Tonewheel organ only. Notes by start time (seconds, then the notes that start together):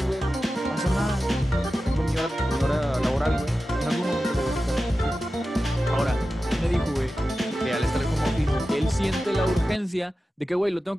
0.22 G4
0.34 C4
0.43 C4
0.65 C4
0.77 C5
0.86 G4
0.99 E4
1.08 G4
1.30 C4
1.52 A#4
1.64 G4
1.74 G4
1.86 C4
2.17 E4
2.39 A#4
2.51 G4
2.60 A#3
3.25 A#3
3.69 F4
3.81 A#3
3.91 A#3
4.12 A#3
4.24 A#4
4.34 F4
4.46 D4
4.56 F4
4.78 A#3
4.99 A4
5.11 F4
5.21 F4
5.33 A#3
5.64 D4
5.87 A4
5.99 F4
6.08 A3
6.73 A3
7.17 E4
7.29 A3
7.39 A3
7.61 A3
7.73 A4
7.82 E4
7.95 C4
8.04 E4
8.26 A3
8.47 G4
8.60 E4
8.69 E4
8.81 A3
9.12 C4
9.34 G4
9.46 E4
9.56 A3